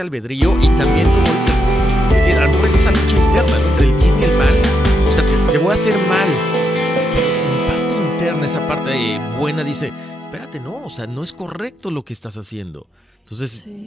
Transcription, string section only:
0.41 2.09 B4 medium
0.41 2.09 G5 medium
0.41 3.76 E6 medium
2.10 3.78 D5 medium
2.10 3.78 A5 medium
3.80 5.47 B4 medium
3.80 5.47 G5 medium
3.80 5.47 D6 medium
5.48 7.16 C4 medium
5.48 7.16 A5 medium
5.48 7.16 E6 medium
7.18 11.32 B3 medium
7.18 11.32 G#4 medium
7.18 11.32 E5 medium

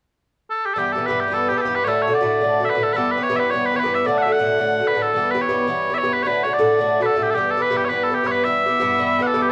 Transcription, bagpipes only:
0.50 0.65 A4 medium
0.65 0.74 G4 medium
0.74 0.78 A4 medium
0.78 0.92 G4 medium
0.92 1.06 A4 medium
1.06 1.20 B4 medium
1.20 1.34 G4 medium
1.34 1.49 A4 medium
1.49 1.58 G4 medium
1.58 1.75 G4 medium
1.58 1.61 A4 medium
1.75 1.84 B4 medium
1.84 2.02 A4 medium
1.84 1.88 C#5 medium
2.02 2.14 C#5 medium
2.14 2.65 D5 medium
2.65 2.69 E5 medium
2.69 2.83 B4 medium
2.83 2.93 A4 medium
2.93 3.11 A4 medium
2.93 2.96 B4 medium
3.11 3.23 B4 medium
3.23 3.36 C#5 medium
3.36 3.50 B4 medium
3.36 3.39 E5 medium
3.50 3.66 C#5 medium
3.65 3.76 B4 medium
3.76 3.95 B4 medium
3.76 3.79 C#5 medium
3.95 4.07 E5 medium
4.07 4.18 D5 medium
4.18 4.22 F#5 medium
4.22 4.32 E5 medium
4.32 4.87 F#5 medium
4.87 5.02 B4 medium
5.02 5.13 A4 medium
5.13 5.31 A4 medium
5.31 5.41 B4 medium
5.41 5.94 C#5 medium
5.94 6.13 C#5 medium
5.94 5.98 E5 medium
6.13 6.23 B4 medium
6.23 6.27 C#5 medium
6.27 6.43 B4 medium
6.43 6.54 C#5 medium
6.54 7.02 D5 medium
7.02 7.06 B4 medium
7.06 7.23 A4 medium
7.23 7.30 G4 medium
7.30 7.51 G4 medium
7.30 7.34 A4 medium
7.51 7.62 A4 medium
7.62 7.77 B4 medium
7.77 7.85 G4 medium
7.85 7.89 C#5 medium
7.89 8.04 B4 medium
8.04 8.14 A4 medium
8.14 8.27 G4 medium
8.27 8.31 C#5 medium
8.31 8.44 B4 medium
8.44 9.22 E5 medium
9.22 9.27 F#5 medium
9.27 9.42 A4 medium
9.42 9.49 G4 medium

